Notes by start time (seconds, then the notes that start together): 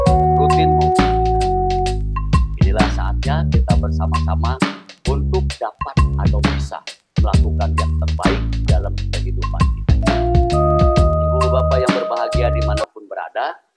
0.06 D#2 F#4 F#5, kick, closed hi-hat, maracas
0.50 closed hi-hat, high woodblock, maracas
0.81 closed hi-hat
0.95 A1, snare, closed hi-hat, maracas
1.00 clap
1.26 closed hi-hat
1.41 F#1, closed hi-hat, maracas
1.70 closed hi-hat
1.86 G#1, closed hi-hat, maracas
2.16 high woodblock
2.33 kick, closed hi-hat, high woodblock, maracas
2.61 G#1, kick, closed hi-hat
2.79 A#1, snare, clap, closed hi-hat, maracas
3.23 D2, closed hi-hat, maracas
3.52 kick, closed hi-hat
3.70 D#2, kick, closed hi-hat, maracas
4.14 closed hi-hat, high woodblock, maracas
4.45 closed hi-hat
4.60 snare, clap, closed hi-hat, maracas
4.89 closed hi-hat
5.05 C#2, closed hi-hat, maracas
5.34 closed hi-hat
5.50 closed hi-hat, maracas
5.81 muted fingered electric bass stroke, high woodblock
5.97 C#2, kick, closed hi-hat, high woodblock, maracas
6.25 kick, closed hi-hat
6.43 snare, clap, closed hi-hat, maracas
6.87 closed hi-hat, maracas
7.16 kick, closed hi-hat
7.34 D#2, kick, closed hi-hat, maracas
7.61 closed hi-hat
7.78 closed hi-hat, high woodblock, maracas
8.08 closed hi-hat
8.23 A1, snare, clap, closed hi-hat, maracas
8.53 closed hi-hat
8.68 F#1, kick, closed hi-hat, maracas
8.98 closed hi-hat
9.13 G#1, closed hi-hat, maracas
9.42 closed hi-hat, high woodblock
9.60 kick, closed hi-hat, high woodblock, maracas
9.89 G#1, kick, closed hi-hat
10.03 A#1 E5, maracas
10.07 F4 F5, snare, clap, closed hi-hat
10.35 kick, closed hi-hat
10.50 D2 D#5 D#6, closed hi-hat, maracas
10.79 kick, closed hi-hat
10.96 D#2, kick, closed hi-hat, maracas
11.41 closed hi-hat, high woodblock, maracas
11.71 closed hi-hat
11.87 snare, clap, closed hi-hat, maracas
12.17 closed hi-hat
12.32 C#2, closed hi-hat, maracas
12.62 closed hi-hat
12.77 C#5 C#6, closed hi-hat, maracas